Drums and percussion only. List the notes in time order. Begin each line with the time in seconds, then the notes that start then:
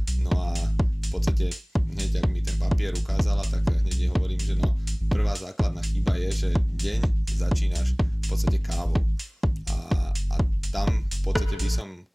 0.07 open hi-hat
0.31 kick
0.55 open hi-hat
0.79 kick
1.03 open hi-hat
1.27 kick
1.51 open hi-hat
1.75 kick
1.99 open hi-hat
2.23 kick
2.47 open hi-hat
2.71 kick
2.95 open hi-hat
3.19 kick
3.43 open hi-hat
3.67 kick
3.91 open hi-hat
4.15 kick
4.39 open hi-hat
4.63 kick
4.87 open hi-hat
5.11 kick
5.35 open hi-hat
5.59 kick
5.83 open hi-hat
6.07 kick
6.31 open hi-hat
6.55 kick
6.79 open hi-hat
7.03 kick
7.27 open hi-hat
7.51 kick
7.75 open hi-hat
7.99 kick
8.23 open hi-hat
8.47 kick
8.71 open hi-hat
8.95 kick
9.19 open hi-hat
9.43 kick
9.67 open hi-hat
9.91 kick
10.15 open hi-hat
10.39 kick
10.63 open hi-hat
10.87 kick
11.11 open hi-hat
11.35 kick, cross-stick
11.59 open hi-hat